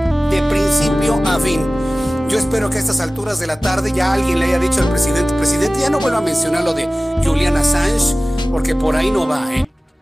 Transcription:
Already playing: tenor saxophone E4
0.05 upright bass F1, brush sweep
0.11 tenor saxophone D4
0.80 grand piano D#3 A3
0.88 grand piano D4 G4
1.24 tenor saxophone C4, brush sweep, snare, hi-hat pedal
2.05 upright bass E1
2.42 upright bass A1, brush sweep
3.62 upright bass B1, brush sweep, snare, hi-hat pedal
3.67 tenor saxophone C4
4.79 upright bass A#1, grand piano F3 A#3 D4 G4, brush sweep, snare
4.87 tenor saxophone D4
5.65 tenor saxophone G4
6.00 tenor saxophone E4, brush sweep, snare, hi-hat pedal
7.17 upright bass F1, brush sweep
7.25 tenor saxophone D4
7.97 grand piano A#3 C4 F4
8.38 brush sweep, snare, hi-hat pedal
8.43 tenor saxophone C4
9.18 muted upright bass stroke
9.56 upright bass E1, brush sweep

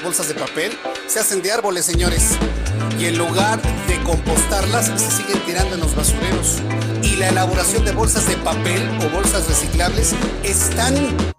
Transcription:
Already playing: ambient pad G3 C4 D4 A4 B4
0.12 ride
0.22 ride
0.36 snare
0.47 ride
0.71 ride
0.85 synth stab C4 E4 G4 B4 D5
0.95 ride
1.20 ride
1.93 detuned saw bass A1, ambient pad G3 C4 D4 B4, kick, ride, shaker
2.06 snare, shaker
2.17 distorted electric guitar A3, kick, ride, shaker
2.31 detuned saw bass A1, distorted electric guitar E4, snare, shaker
2.42 snare, clap, ride, shaker
2.55 shaker
2.66 detuned saw bass A2, ride, shaker
2.80 synth stab C4 E4 G4 B4 D5, shaker
2.90 ride, shaker
3.04 ride, shaker
3.15 distorted electric guitar G4, ride, shaker
3.28 detuned saw bass A2, ride, shaker
3.39 snare, clap, ride, shaker
3.53 ride, shaker
3.64 detuned saw bass A1, distorted electric guitar A3, synth stab C4 E4 G4 B4 G5, kick, ride, shaker
3.77 distorted electric guitar G3, shaker
3.88 detuned saw bass A1, distorted electric guitar C4, kick, ride, shaker
4.02 ride, shaker
4.12 kick, ride, shaker
4.26 detuned saw bass A1, distorted electric guitar A3, snare, shaker
4.37 distorted electric guitar E4, snare, clap, ride, shaker
4.50 shaker
4.61 detuned saw bass A2, distorted electric guitar A3, ride, shaker
4.75 distorted electric guitar G3, synth stab C4 E4 G4 B4 D5, shaker
4.85 ride, shaker
4.99 distorted electric guitar A3, shaker
5.10 distorted electric guitar G4, ride, shaker
5.24 shaker
5.34 distorted electric guitar E4, snare, clap, ride, shaker
5.48 shaker
5.58 distorted electric guitar G3, synth stab C4 E4 G4 B4 G5, kick, open hi-hat, shaker
5.73 shaker
5.83 detuned saw bass A1, ambient pad E4, kick, ride, shaker
5.97 snare, shaker
6.08 distorted electric guitar A3, kick, ride, shaker
6.21 detuned saw bass A1, distorted electric guitar E4, snare, shaker
6.32 snare, clap, ride, shaker
6.46 shaker
6.57 detuned saw bass A2, ride, shaker
6.70 synth stab C4 E4 G4 B4 D5, shaker
6.81 ride, shaker
6.95 ride, shaker
7.05 distorted electric guitar G4, kick, ride, shaker
7.19 detuned saw bass A2, shaker
7.30 snare, clap, ride, shaker
7.43 ride, shaker
7.53 detuned saw bass A1, distorted electric guitar A3, synth stab C4 E4 G4 B4 G5, kick, ride, shaker
7.68 distorted electric guitar G3, shaker
7.78 detuned saw bass A1, distorted electric guitar C4, kick, ride, shaker
7.92 ride, shaker
8.03 kick, ride, shaker
8.17 detuned saw bass A1, distorted electric guitar A3, snare, shaker
8.27 distorted electric guitar E4, snare, clap, ride, shaker
8.41 shaker
8.52 detuned saw bass A2, distorted electric guitar A3, ride, shaker
8.65 distorted electric guitar G3, synth stab C4 E4 G4 B4 D5, shaker
8.76 ride, shaker
8.90 distorted electric guitar A3, shaker
9.01 distorted electric guitar G4, ride, shaker
9.14 detuned saw bass A1, shaker
9.25 distorted electric guitar E4, snare, clap, ride, shaker
9.38 shaker
9.49 distorted electric guitar D3, synth stab G3 B3 D4 F#4 C#5, ambient pad G3 D4 F#4 A4, kick, open hi-hat, shaker
9.63 detuned saw bass E1, shaker
9.74 detuned saw bass E1, kick, ride, shaker
9.87 snare, shaker
9.98 distorted electric guitar E3, kick, ride, shaker
10.11 detuned saw bass E1, distorted electric guitar B3, snare, shaker
10.22 snare, clap, ride, shaker
10.36 shaker
10.47 detuned saw bass E2, ride, shaker
10.60 synth stab G3 B3 D4 F#4 A4, shaker
10.71 ride, shaker
10.85 ride, shaker
10.95 distorted electric guitar D4, ride, shaker
11.09 detuned saw bass E2, ride, shaker
11.20 snare, clap, ride, shaker

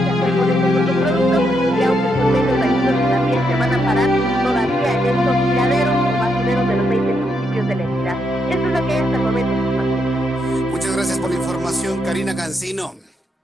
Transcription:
Already playing: cello section C2, harp C3 F3 C4 F4 C5, viola section G#3 F4, violin section G#4 G#5
0.24 harp C4, viola section C4 G#4, violin section G4 F5
0.62 viola section G#3 F4, harp F4, violin section G#5
1.00 cello section C2, harp C4, viola section C4 G#4, violin section C5 F5
1.38 viola section G#3 F4, violin section B4 G#5, harp C5
1.74 viola section C4 G#4, harp F4, violin section A4 F5
2.14 cello section C2, harp C3, viola section D4 G4, violin section B4
2.53 viola section B3 F4, harp B3, violin section G4 D5
2.93 viola section D4 G4, harp D4, violin section F4 B4
3.35 cello section C2, viola section B3 F4, violin section E4 D5, harp G4
3.79 viola section D4 G4, violin section G4 B4, harp B4
4.23 viola section B3 F4, harp G4, violin section D5
4.66 cello section C2, harp C3, viola section D4 G4, violin section F4 B4
5.12 viola section B3 F4, harp B3, violin section D5
5.61 harp D4, viola section D4 G4, violin section B4
6.13 cello section C2, viola section B3 F4, harp G4, violin section D5
6.69 viola section D4 G4, harp B4, violin section B4
7.26 viola section B3 F4, harp G4, violin section D5
7.81 cello section C2, harp C3, viola section C4 G4, violin section E4 C5
7.89 harp G3
7.97 harp C4
8.04 harp E4
8.11 harp C5

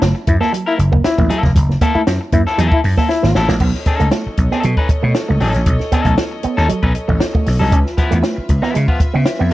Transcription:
0.01 slap bass F#1, clean electric guitar A3, muted clean electric guitar stroke, snare, closed hi-hat
0.15 muted clean electric guitar stroke
0.27 slap bass F#2, trombone E4, muted clean electric guitar stroke, kick, closed hi-hat
0.41 clean electric guitar A#3 E4 A4, snare
0.53 clean electric guitar F#3, muted clean electric guitar stroke, closed hi-hat
0.66 clean electric guitar A#3 E4 A#4, trombone E4
0.79 slap bass F#1, muted clean electric guitar stroke, closed hi-hat
0.92 clean electric guitar A#3, muted clean electric guitar stroke, kick
1.04 trombone E4, muted slap bass stroke, muted clean electric guitar stroke, snare, closed hi-hat
1.18 slap bass A1, clean electric guitar A#3, muted clean electric guitar stroke, kick
1.29 clean electric guitar F#3 A#3 E4 A4, closed hi-hat
1.43 slap bass F1, muted clean electric guitar stroke, kick, snare
1.56 slap bass F#1, kick, closed hi-hat
1.69 muted clean electric guitar stroke, snare
1.81 clean electric guitar A#3 E4 A4, kick, closed hi-hat
1.95 clean electric guitar A3, trombone E4, muted slap bass stroke
2.07 slap bass F#2, muted clean electric guitar stroke, snare, closed hi-hat
2.21 muted clean electric guitar stroke
2.32 slap bass F#2, clean electric guitar A#3, trombone E4, kick, closed hi-hat
2.47 clean electric guitar A#3 E4 A4, snare
2.58 slap bass E2, clean electric guitar F#3 A#3 E4 A4, closed hi-hat
2.72 trombone E4, kick
2.84 slap bass F#2, muted clean electric guitar stroke, open hi-hat
2.97 clean electric guitar A#3 E4 A4, kick, snare
3.08 trombone E4, muted clean electric guitar stroke, snare
3.23 slap bass G#1, clean electric guitar A#3, muted clean electric guitar stroke, snare
3.35 slap bass A1, clean electric guitar A#3 E4 A4, muted clean electric guitar stroke, snare
3.48 slap bass A#1, clean electric guitar A3, muted clean electric guitar stroke, snare
3.60 slap bass B1, clean electric guitar B3, string section A4 C#5 D#5, kick, crash
3.74 snare
3.86 clean electric guitar C#4 D#4 A4, muted clean electric guitar stroke, kick, closed hi-hat
4.00 slap bass C#2, clean electric guitar A3, closed hi-hat
4.11 clean electric guitar A3, muted clean electric guitar stroke, snare, closed hi-hat
4.26 muted slap bass stroke, muted clean electric guitar stroke
4.37 slap bass B1, muted clean electric guitar stroke, kick, closed hi-hat
4.51 clean electric guitar B3 C#4 D#4 A4, snare
4.63 slap bass B2, clean electric guitar F#3, muted clean electric guitar stroke, closed hi-hat
4.77 clean electric guitar C#4 D#4 B4, kick
4.89 muted slap bass stroke, muted clean electric guitar stroke, kick, closed hi-hat
5.03 slap bass B2, clean electric guitar A3, muted clean electric guitar stroke
5.14 muted clean electric guitar stroke, snare, closed hi-hat
5.28 slap bass C#2, clean electric guitar A3, muted clean electric guitar stroke
5.40 slap bass A1, clean electric guitar F#3 C#4 D#4 A4, open hi-hat
5.54 slap bass A#1, muted clean electric guitar stroke, snare, closed hi-hat
5.66 slap bass B1, kick, closed hi-hat
5.80 muted clean electric guitar stroke, snare
5.92 clean electric guitar B3 C#4 D#4 A4, kick, closed hi-hat
6.05 slap bass B1, clean electric guitar A3, kick, closed hi-hat
6.18 muted clean electric guitar stroke, snare, closed hi-hat
6.31 muted clean electric guitar stroke
6.43 clean electric guitar B3, muted slap bass stroke, closed hi-hat
6.57 slap bass D#2, clean electric guitar C#4 D#4 A4, snare
6.69 clean electric guitar F#3, muted clean electric guitar stroke, muted slap bass stroke, closed hi-hat
6.83 slap bass B1, clean electric guitar C#4 D#4 B4, kick
6.94 muted clean electric guitar stroke, closed hi-hat
7.08 slap bass A1, clean electric guitar A3, muted clean electric guitar stroke, kick
7.20 muted clean electric guitar stroke, snare, closed hi-hat
7.33 clean electric guitar A3, muted clean electric guitar stroke, kick
7.46 slap bass B1, muted clean electric guitar stroke, snare, open hi-hat
7.59 slap bass C2, clean electric guitar F#3 C#4 D#4 A4
7.72 slap bass C#2, clean electric guitar C#4, string section F4 B4 E5, kick, closed hi-hat
7.86 snare
7.97 clean electric guitar F3 B3 E4, muted clean electric guitar stroke, kick, closed hi-hat
8.11 slap bass E2, clean electric guitar A3, closed hi-hat
8.23 clean electric guitar A3, muted clean electric guitar stroke, snare, closed hi-hat
8.36 muted clean electric guitar stroke, muted slap bass stroke
8.49 slap bass C#2, muted clean electric guitar stroke, kick, closed hi-hat
8.62 clean electric guitar F3 B3 E4, snare
8.74 slap bass C#3, clean electric guitar G#3, muted clean electric guitar stroke, closed hi-hat
8.88 clean electric guitar F3 B3 F4, kick
9.00 muted clean electric guitar stroke, muted slap bass stroke, kick, closed hi-hat
9.14 slap bass C#3, clean electric guitar B3, muted clean electric guitar stroke
9.26 muted clean electric guitar stroke, snare, closed hi-hat
9.39 slap bass F2, clean electric guitar B3, muted clean electric guitar stroke

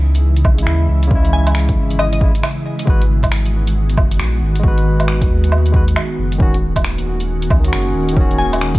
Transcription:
Already playing: sub bass C#2, ambient pad C#3 E3 G#3 E4
0.15 closed hi-hat
0.36 closed hi-hat
0.45 sub bass B1, kick, low woodblock
0.54 tine electric piano C#3, closed hi-hat
0.59 tine electric piano G#3
0.63 tine electric piano E4
0.67 sub bass D#2, finger snap
0.89 sub bass C#2
1.03 closed hi-hat
1.07 sub bass C#2, tine electric piano C#3 G#3, kick
1.15 tine electric piano E4
1.25 closed hi-hat
1.33 synth pluck G#5
1.47 closed hi-hat, low woodblock
1.55 finger snap
1.69 kick, closed hi-hat
1.77 sub bass G#1
1.90 closed hi-hat
1.99 synth pluck D#5, low woodblock
2.13 synth pluck D#5, closed hi-hat
2.20 tine electric piano C#3 G#3 E4, kick
2.35 closed hi-hat
2.43 finger snap, low woodblock
2.79 closed hi-hat
2.85 sub bass G#1, ambient pad D#3 B3 F#4, tine electric piano G#3 F#4, kick
2.90 tine electric piano B4
3.02 closed hi-hat
3.23 kick, closed hi-hat, low woodblock
3.32 finger snap
3.45 closed hi-hat
3.67 closed hi-hat
3.89 closed hi-hat
3.97 sub bass F#1, kick, low woodblock
4.11 closed hi-hat
4.20 sub bass A#1, finger snap
4.42 sub bass G#1
4.56 closed hi-hat
4.60 sub bass G#1, tine electric piano G#3, kick
4.64 tine electric piano F#4 B4
4.78 closed hi-hat
5.00 closed hi-hat, low woodblock
5.08 finger snap
5.21 kick, closed hi-hat
5.30 sub bass D#2
5.44 closed hi-hat
5.52 low woodblock
5.66 closed hi-hat
5.72 tine electric piano G#3 F#4, kick
5.76 tine electric piano B4
5.88 closed hi-hat
5.96 finger snap, low woodblock
6.18 sub bass F#1
6.32 closed hi-hat
6.38 sub bass D#1, tine electric piano D#3 C#4, ambient pad D#3 A#3 C#4 F#4, synth texture G#3 G#4, kick
6.42 tine electric piano F#4
6.54 closed hi-hat
6.76 kick, closed hi-hat, low woodblock
6.85 finger snap
6.98 closed hi-hat
7.20 closed hi-hat
7.42 closed hi-hat
7.50 sub bass C#2, kick, low woodblock
7.60 tine electric piano D#3
7.64 tine electric piano C#4 F#4, closed hi-hat
7.73 sub bass F#1, finger snap
7.95 sub bass D#1
8.09 tine electric piano D#3, closed hi-hat
8.16 sub bass D#1, tine electric piano C#4, kick
8.21 tine electric piano F#4
8.31 closed hi-hat
8.38 synth pluck G#5
8.53 closed hi-hat, low woodblock
8.61 finger snap
8.75 kick, closed hi-hat

